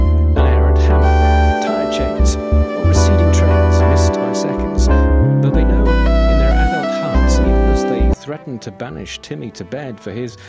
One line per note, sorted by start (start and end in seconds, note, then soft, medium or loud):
0.00 0.36 A3 medium
0.00 0.37 D4 medium
0.00 0.39 E4 medium
0.00 0.38 F#4 medium
0.00 0.38 C5 medium
0.00 0.38 D5 medium
0.05 0.34 D#2 medium
0.36 1.50 D2 loud
0.36 0.78 A3 medium
0.36 0.78 D4 medium
0.36 0.79 F#4 medium
0.36 0.79 G4 medium
0.36 0.79 B4 medium
0.89 1.14 A3 medium
0.89 1.14 D4 medium
0.89 1.15 F#4 medium
0.89 1.15 G4 medium
0.89 1.15 B4 medium
1.03 1.68 G5 loud
1.21 2.25 A3 medium
1.21 2.25 D4 medium
1.21 2.26 G4 medium
1.21 2.27 D5 medium
1.67 2.21 E5 medium
1.99 2.07 C2 medium
2.19 2.30 C2 medium
2.19 4.89 D5 medium
2.31 2.39 D2 soft
2.52 2.62 D2 medium
2.84 2.94 F2 medium
2.94 4.08 E2 loud
2.94 3.36 G3 medium
2.94 3.36 D4 medium
2.94 3.37 E4 medium
2.94 3.37 F#4 medium
2.94 3.38 B4 medium
3.47 3.72 G3 medium
3.47 3.73 D4 medium
3.47 3.73 E4 medium
3.47 3.74 F#4 medium
3.47 3.74 B4 medium
3.79 4.83 G3 medium
3.79 4.83 D4 medium
3.79 4.83 E4 medium
3.79 4.84 F#4 medium
3.79 4.84 D5 medium
4.57 4.65 B1 soft
4.77 4.88 B1 medium
4.87 5.07 C#2 medium
4.87 5.44 G#3 medium
4.87 5.44 C#4 medium
4.87 5.45 D#4 medium
4.87 5.45 F4 medium
4.87 5.45 C5 loud
5.10 5.22 C#2 medium
5.21 5.50 C#3 medium
5.52 6.66 A1 loud
5.52 6.60 G3 medium
5.52 6.61 C4 medium
5.52 6.61 D4 medium
5.52 6.61 E4 medium
5.52 6.62 B4 medium
5.87 6.07 B4 medium
6.06 6.53 E5 medium
6.51 6.85 F#5 loud
6.83 7.16 E5 medium
7.14 7.43 B1 medium
7.14 7.97 G3 medium
7.14 7.97 C4 medium
7.14 7.98 D4 medium
7.14 7.98 E4 medium
7.14 7.36 C5 medium
7.14 7.23 C5 medium
7.23 8.02 D5 medium
7.35 7.46 B4 medium
7.47 7.75 A1 medium
7.47 8.07 G4 medium
8.00 8.10 A#1 medium
8.10 8.13 G3 medium
8.10 8.13 B3 soft